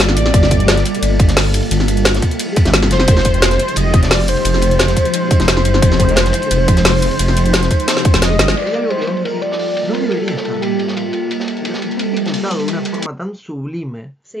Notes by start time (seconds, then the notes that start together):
Already playing: G1 G3 A#3 F4 A4
0.00 D5
0.09 snare
0.16 A1 D5, closed hi-hat, ride
0.26 snare
0.34 G1, kick, closed hi-hat, ride
0.43 snare
0.51 kick, closed hi-hat, ride
0.60 closed hi-hat
0.68 snare, closed hi-hat, ride
0.77 snare, closed hi-hat
0.86 closed hi-hat, ride
0.95 closed hi-hat, ride
1.02 G1, closed hi-hat, ride
1.19 kick, closed hi-hat, ride
1.28 snare, closed hi-hat
1.37 snare, closed hi-hat, open hi-hat
1.54 closed hi-hat, ride
1.63 ride
1.71 G1, closed hi-hat, ride
1.80 snare
1.88 closed hi-hat, ride
1.97 closed hi-hat
2.05 snare, closed hi-hat, ride
2.14 snare, closed hi-hat
2.22 kick, closed hi-hat, ride
2.31 closed hi-hat
2.39 closed hi-hat, ride
2.56 kick, closed hi-hat, ride
2.65 G1, snare, closed hi-hat
2.74 snare, closed hi-hat, ride
2.82 snare, ride
2.91 F1 F3 G#3 D#4 G4 C5, snare, closed hi-hat
3.00 snare, ride
3.08 F1, kick, closed hi-hat, ride
3.17 snare
3.25 kick, closed hi-hat, ride
3.34 closed hi-hat
3.42 snare, closed hi-hat, ride
3.51 snare, closed hi-hat
3.59 closed hi-hat, ride
3.68 closed hi-hat, ride
3.76 F1 D#5, closed hi-hat, ride
3.93 kick, closed hi-hat, ride
4.03 D5, snare, closed hi-hat
4.11 snare, closed hi-hat, open hi-hat
4.28 C5, closed hi-hat, ride
4.37 ride
4.45 F1, closed hi-hat, ride
4.54 snare
4.62 closed hi-hat, ride
4.71 closed hi-hat
4.79 snare, closed hi-hat, ride
4.88 snare, closed hi-hat
4.97 kick, closed hi-hat, ride
5.05 closed hi-hat
5.14 closed hi-hat, ride
5.31 kick, closed hi-hat, ride
5.40 F1, snare, closed hi-hat
5.48 snare, closed hi-hat, ride
5.57 snare
5.65 G1 G#4, closed hi-hat, ride
5.74 snare
5.82 F1, kick, closed hi-hat, ride
5.92 snare
5.99 kick, closed hi-hat, ride
6.09 closed hi-hat
6.16 snare, closed hi-hat, ride
6.25 snare, closed hi-hat
6.33 closed hi-hat, ride
6.42 closed hi-hat, ride
6.51 F1, closed hi-hat, ride
6.68 kick, closed hi-hat, ride
6.77 snare, closed hi-hat
6.85 snare, closed hi-hat, open hi-hat
7.02 closed hi-hat, ride
7.11 ride
7.19 F1, closed hi-hat, ride
7.28 snare
7.37 closed hi-hat, ride
7.46 closed hi-hat
7.53 snare, closed hi-hat, ride
7.63 snare, closed hi-hat
7.71 kick, closed hi-hat, ride
7.80 closed hi-hat
7.88 snare, closed hi-hat, ride
7.97 snare
8.05 kick, closed hi-hat, ride
8.13 F1, snare, closed hi-hat, ride
8.22 D#5, snare, closed hi-hat, ride
8.39 G1, snare, closed hi-hat, ride
8.48 snare
8.56 G3 A#3 F4 A4 D5, closed hi-hat, ride
8.66 snare
8.73 closed hi-hat, ride
8.82 closed hi-hat
8.90 C5, closed hi-hat, ride
9.00 snare, closed hi-hat
9.07 closed hi-hat, ride
9.17 closed hi-hat, ride
9.25 A#4, closed hi-hat, ride
9.42 D5, closed hi-hat, ride
9.51 snare, closed hi-hat
9.59 closed hi-hat, open hi-hat
9.77 closed hi-hat, ride
9.85 ride
9.93 A#4, closed hi-hat, ride
10.11 closed hi-hat, ride
10.19 A4, closed hi-hat
10.28 closed hi-hat, ride
10.37 snare, closed hi-hat
10.44 A4, closed hi-hat, ride
10.54 closed hi-hat
10.62 G4, closed hi-hat, ride
10.79 closed hi-hat, ride
10.88 snare, closed hi-hat
10.96 F4, closed hi-hat, ride
11.13 closed hi-hat, ride
11.31 G4, closed hi-hat, ride
11.40 snare
11.48 closed hi-hat, ride
11.57 closed hi-hat
11.65 closed hi-hat, ride
11.74 snare, closed hi-hat
11.82 closed hi-hat, ride
11.91 closed hi-hat, ride
11.99 closed hi-hat, ride
12.17 closed hi-hat, ride
12.26 snare, closed hi-hat
12.33 closed hi-hat, open hi-hat
12.51 closed hi-hat, ride
12.60 ride
12.68 closed hi-hat, ride
12.85 closed hi-hat, ride
12.94 closed hi-hat
13.02 closed hi-hat, ride